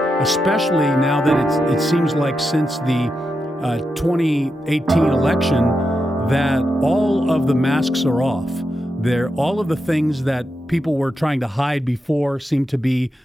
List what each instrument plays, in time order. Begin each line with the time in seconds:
Already playing: grand piano F3 C4 D4 G4 A4, harmonium F3 D4 G4 A4
1.27 grand piano D#3 A#3 D4, harmonium D#3
1.32 grand piano F4 G4
4.88 grand piano F2 A3
4.95 grand piano C4 D4
5.02 grand piano G4